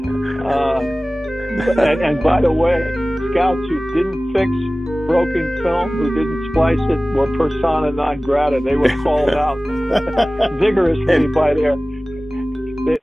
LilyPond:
<<
  \new Staff \with { instrumentName = "Clarinet" } { \time 9/8 \key aes \lydian \tempo 4. = 83 aes'4 g'8 ees''8 d''8 c''4 bes'8 d''8~ | d''8 r8 c''8 bes'8 aes'4 g'4 r8 | f'4 ees'8 c''4 bes'8 aes'8 g'4 | aes'2.~ aes'8 r4 |
g'4 aes'4 bes'4 aes'4. | g'2 r2 r8 | }
  \new Staff \with { instrumentName = "Marimba" } { \time 9/8 \key aes \lydian c'4 bes'8 c'4 aes'8 bes8 g'4 | c'8 g'4 c'8 g'8 c'4 g'8 c'8 | c'4 bes'8 c'4 aes'8 bes8 g'4 | c'8 g''4 c'8 g'8 c'4 g'8 c'8 |
c'4 aes'4 c'4 g''4 c'8 | g'8 c'8 aes'8 c'4 aes'8 c'8 g'8 c'8 | }
  \new Staff \with { instrumentName = "Upright bass" } { \clef bass \time 9/8 \key aes \lydian aes,,1~ aes,,8 | aes,,1~ aes,,8 | aes,,1~ aes,,8 | aes,,1~ aes,,8 |
aes,,1~ aes,,8 | aes,,1~ aes,,8 | }
>>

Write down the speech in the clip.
Uh, and, and by the way, scouts who didn't fix broken film, who didn't splice it, were persona non grata. They were called out vigorously by their